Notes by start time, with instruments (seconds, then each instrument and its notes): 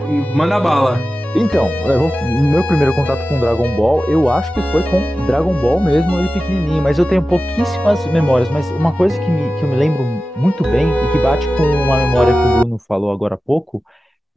Already playing: analog synth bass G#2, hammered dulcimer C#4 D#4 G#4 B4, vibraphone G#4
0.01 hammered dulcimer B3, violin B4
0.31 hammered dulcimer B4
0.62 hammered dulcimer B3, violin C#5
0.94 violin D#5
1.23 violin C#5
1.50 analog synth bass E2, hammered dulcimer B3, vibraphone A#4, violin D#5
1.82 hammered dulcimer B3, violin E5
2.12 hammered dulcimer B3, violin G#5
2.44 violin G#5
3.03 hammered dulcimer B3, violin E5
3.35 hammered dulcimer B3
3.64 hammered dulcimer B3, violin D#5
3.96 violin C#5
4.26 violin F#5
4.55 analog synth bass C#2, hammered dulcimer C#4, vibraphone G#4, violin F5
4.86 hammered dulcimer C#5, violin D#5
5.17 hammered dulcimer C#4, violin C#5
5.49 violin C#5
5.78 violin F#5
6.08 hammered dulcimer C#4, violin F5
6.39 hammered dulcimer C#5, violin D#5
6.69 hammered dulcimer C#4, violin C#5
7.00 violin C#5
7.31 violin D#5
7.58 analog synth bass F#2, hammered dulcimer A#3, vibraphone A#4, violin C#5
7.89 violin B4, hammered dulcimer A#5
8.19 hammered dulcimer C#4
8.52 violin A#4
8.80 violin F#4
8.94 violin A#4
9.09 analog synth bass G#2, hammered dulcimer B3, violin G#4, vibraphone B4
9.40 hammered dulcimer B4
9.71 hammered dulcimer B3
10.36 violin A#4
10.64 analog synth bass B1, harmonium D#3 B3 G#4, hammered dulcimer B3, vibraphone G#4, violin B4
10.96 hammered dulcimer B4
11.27 hammered dulcimer B3
11.56 violin G#5
11.63 violin A#5
11.73 violin G#5
12.16 analog synth bass D#2, hammered dulcimer A#3, harmonium A#3 F#4, vibraphone F#4, violin F#5
12.46 hammered dulcimer A#4